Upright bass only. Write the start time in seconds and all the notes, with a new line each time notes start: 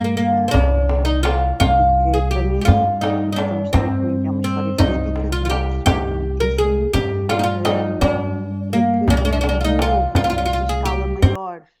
Already playing: G2
0.55 C2
1.61 C2
2.69 G2
3.75 G2
4.82 C2
5.88 C2
6.95 G2
8.02 G2
9.08 C2
10.15 C2
11.23 G2